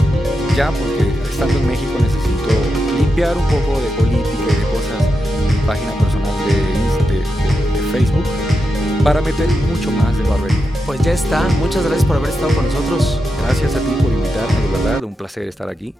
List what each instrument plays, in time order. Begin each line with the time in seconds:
Already playing: analog polysynth C#4 F4 G4 A#4
0.00 kick, closed hi-hat, shaker
0.13 synth arpeggio sound D#4, fm electric piano C5, kick, closed hi-hat
0.25 fm electric piano C5, synth arpeggio sound C#5, closed hi-hat, open hi-hat, shaker
0.38 analog polysynth C#4 F4 G4 A#4, closed hi-hat, shaker
0.50 synth arpeggio sound D#4, kick, snare, clap, closed hi-hat, shaker
0.63 snare, closed hi-hat
0.75 synth arpeggio sound D#5, closed hi-hat, open hi-hat, shaker
0.88 closed hi-hat, shaker
1.00 analog synth bass D#1, analog polysynth C#4 F4 G4 A#4, synth arpeggio sound D#4, fm electric piano G4, kick, closed hi-hat, shaker
1.14 shaker
1.25 synth arpeggio sound G4, clap, closed hi-hat, open hi-hat, shaker
1.38 analog synth bass D#1, analog polysynth C#4 F4 G4 A#4, fm electric piano F4, closed hi-hat, shaker
1.50 synth arpeggio sound D#4, kick, snare, clap, closed hi-hat, shaker
1.63 analog synth bass D#1, synth arpeggio sound A#4, kick, closed hi-hat, shaker
1.75 open hi-hat, shaker
1.88 closed hi-hat, shaker
2.00 kick, closed hi-hat, shaker
2.13 synth arpeggio sound D#4, closed hi-hat
2.25 analog synth bass A#1, synth arpeggio sound F4, snare, open hi-hat, shaker
2.38 analog polysynth C#4 F4 G4 A#4, closed hi-hat, shaker
2.50 synth arpeggio sound C#5, kick, snare, clap, closed hi-hat, shaker
2.63 synth arpeggio sound A#4, snare, closed hi-hat, shaker
2.75 synth arpeggio sound F4, snare, closed hi-hat, open hi-hat, shaker
2.88 snare, closed hi-hat, shaker
3.00 analog synth bass F1, ambient pad G#3 G5 A#5 D#6, analog polysynth D#4 G#4 A#4 G5, synth arpeggio sound D#4, fm electric piano G#4, kick, closed hi-hat, shaker
3.25 synth arpeggio sound G4, snare, closed hi-hat, open hi-hat, shaker
3.38 analog synth bass F1, analog polysynth D#4 G#4 A#4 G5, closed hi-hat, shaker
3.50 synth arpeggio sound D#4, kick, snare, clap, closed hi-hat, shaker
3.63 analog synth bass F1, synth arpeggio sound G#4, snare, closed hi-hat, shaker
3.75 fm electric piano G#4, closed hi-hat, open hi-hat, shaker
3.88 snare, closed hi-hat, shaker
4.00 analog synth bass A#1, kick, closed hi-hat, shaker
4.13 synth arpeggio sound D#4, fm electric piano C5, kick, closed hi-hat
4.25 synth arpeggio sound A#4, fm electric piano C5, closed hi-hat, open hi-hat, shaker
4.38 analog polysynth D#4 G4 G#4 A#4, closed hi-hat, shaker
4.50 synth arpeggio sound D#4, kick, snare, clap, closed hi-hat, shaker
4.63 fm electric piano C5, snare, closed hi-hat
4.75 synth arpeggio sound C5, closed hi-hat, open hi-hat, shaker
4.88 closed hi-hat, shaker
5.00 analog synth bass F1, analog polysynth D#4 G4 G#4 A#4, synth arpeggio sound D#4, fm electric piano D#5, kick, closed hi-hat, shaker
5.25 synth arpeggio sound G4, closed hi-hat, open hi-hat, shaker
5.38 analog synth bass F1, analog polysynth D#4 G4 G#4 A#4, closed hi-hat, shaker
5.50 synth arpeggio sound D#4, kick, snare, clap, closed hi-hat, shaker
5.63 analog synth bass F1, synth arpeggio sound G#4, kick, closed hi-hat, shaker
5.75 fm electric piano D#5, open hi-hat, shaker
5.88 closed hi-hat, shaker
6.00 kick, closed hi-hat, shaker
6.13 synth arpeggio sound D#4
6.25 synth arpeggio sound A#4, closed hi-hat, open hi-hat, shaker
6.38 analog polysynth D#4 G4 G#4 A#4, closed hi-hat, shaker
6.50 synth arpeggio sound D#4, kick, snare, clap, closed hi-hat, shaker
6.63 closed hi-hat
6.75 analog synth bass F1, synth arpeggio sound C5, closed hi-hat, open hi-hat, shaker
6.88 closed hi-hat, shaker
7.00 analog synth bass F1, analog polysynth D#4 G#4 A#4 G5, synth arpeggio sound D#4, fm electric piano G#4, kick, closed hi-hat, shaker
7.25 synth arpeggio sound G4, snare, closed hi-hat, open hi-hat, shaker
7.38 analog synth bass F1, analog polysynth D#4 G#4 A#4 G5, closed hi-hat, shaker
7.50 synth arpeggio sound D#4, kick, snare, clap, closed hi-hat, shaker
7.63 analog synth bass F1, synth arpeggio sound G#4, snare, closed hi-hat, shaker
7.75 fm electric piano G#4, closed hi-hat, open hi-hat, shaker
7.88 snare, closed hi-hat, shaker
8.00 analog synth bass A#1, kick, closed hi-hat, shaker
8.13 synth arpeggio sound D#4, fm electric piano C5, kick, closed hi-hat
8.25 synth arpeggio sound A#4, fm electric piano C5, closed hi-hat, open hi-hat, shaker
8.38 analog polysynth D#4 G4 G#4 A#4, closed hi-hat, shaker
8.50 synth arpeggio sound D#4, kick, snare, clap, closed hi-hat, shaker
8.63 snare, closed hi-hat
8.75 synth arpeggio sound C5, closed hi-hat, open hi-hat, shaker
8.88 closed hi-hat, shaker
9.00 analog synth bass F1, analog polysynth D#4 G4 G#4 A#4, synth arpeggio sound D#4, fm electric piano G#4, kick, closed hi-hat, shaker
9.13 closed hi-hat
9.25 synth arpeggio sound G4, closed hi-hat, open hi-hat, shaker
9.38 analog synth bass F1, analog polysynth D#4 G4 G#4 A#4, fm electric piano F4, shaker
9.50 synth arpeggio sound D#4, kick, snare, clap, closed hi-hat, shaker
9.63 analog synth bass F1, synth arpeggio sound G#4, kick, closed hi-hat, shaker
9.75 open hi-hat, shaker
9.88 closed hi-hat, shaker
10.00 kick, closed hi-hat, shaker
10.13 synth arpeggio sound D#4, shaker
10.25 analog synth bass C2, synth arpeggio sound A#4, closed hi-hat, open hi-hat, shaker
10.38 closed hi-hat, shaker
10.50 synth arpeggio sound D#4, kick, snare, clap, closed hi-hat, shaker
10.63 closed hi-hat, shaker
10.75 synth arpeggio sound C5, closed hi-hat, open hi-hat, shaker
10.88 closed hi-hat, shaker
11.00 analog synth bass D#1, analog polysynth C#4 F4 G4 A#4, synth arpeggio sound D#4, fm electric piano G4, ambient pad G4 F5 C#6 D#6, kick, closed hi-hat, shaker
11.25 synth arpeggio sound G4, snare, closed hi-hat, open hi-hat, shaker
11.38 analog synth bass D#1, analog polysynth C#4 F4 G4 A#4, closed hi-hat, shaker
11.50 synth arpeggio sound D#4, kick, snare, clap, closed hi-hat, shaker
11.63 analog synth bass D#1, synth arpeggio sound G4, snare, closed hi-hat, shaker
11.75 fm electric piano G4, closed hi-hat, open hi-hat, shaker
11.88 snare, closed hi-hat, shaker
12.00 analog synth bass G1, kick, closed hi-hat, shaker
12.13 synth arpeggio sound D#4, fm electric piano C5, kick, closed hi-hat
12.25 fm electric piano C5, synth arpeggio sound C#5, closed hi-hat, open hi-hat, shaker
12.38 analog polysynth C#4 F4 G4 A#4, closed hi-hat, shaker
12.50 synth arpeggio sound D#4, kick, snare, clap, closed hi-hat, shaker
12.63 fm electric piano C5, snare, closed hi-hat
12.75 synth arpeggio sound D#5, closed hi-hat, open hi-hat, shaker
12.88 closed hi-hat, shaker
12.99 analog synth bass D#1, analog polysynth C#4 F4 G4 A#4, synth arpeggio sound D#4, fm electric piano D#5, kick, closed hi-hat, shaker
13.25 synth arpeggio sound G4, closed hi-hat, open hi-hat, shaker
13.38 analog synth bass D#1, analog polysynth C#4 F4 G4 A#4, closed hi-hat, shaker
13.50 synth arpeggio sound D#4, kick, snare, clap, closed hi-hat, shaker
13.63 analog synth bass D#1, synth arpeggio sound G4, kick, closed hi-hat, shaker
13.75 fm electric piano D#5, open hi-hat, shaker
13.88 closed hi-hat, shaker
14.00 kick, closed hi-hat, shaker
14.13 synth arpeggio sound D#4
14.25 synth arpeggio sound C#5, closed hi-hat, open hi-hat, shaker
14.38 analog polysynth C#4 F4 G4 A#4, closed hi-hat, shaker
14.50 synth arpeggio sound D#4, kick, snare, clap, closed hi-hat, shaker
14.63 closed hi-hat
14.75 analog synth bass D#1, synth arpeggio sound D#5, closed hi-hat, open hi-hat, shaker
14.88 closed hi-hat, shaker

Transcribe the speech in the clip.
ya porque estando en México necesito limpiar un poco de política y de cosas mi página personal de, de, Facebook para meter mucho más de barbería. Pues ya está. Muchas gracias por haber estado con nosotros. Gracias a ti por invitarme, de verdad, un placer estar aquí.